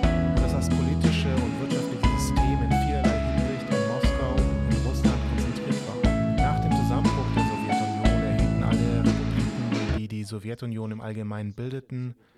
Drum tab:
HH |x-x-x-x-x-x-|x-x-x-x-x-x-|x-x-x-x-x-x-|x-x-x-x-x-x-|
SD |------o-----|------o-----|------o-----|------o-----|
FT |------------|------------|------------|------------|
BD |o-o---------|o-o---------|o-o---------|o-o---------|

HH |x-x-x-x-x---|
SD |------o---o-|
FT |-----------o|
BD |o-o---------|